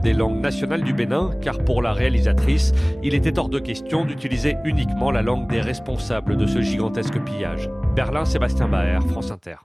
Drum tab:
HH |xxxxxxxxxxxxxxxx|xxxxxxxxxxxxxxxx|xxxxxxxxxxxxxxxx|
SD |----o-------o---|----o-------o---|----o-------o---|
BD |o-------o-o-----|o-------o-------|o-------o-o-----|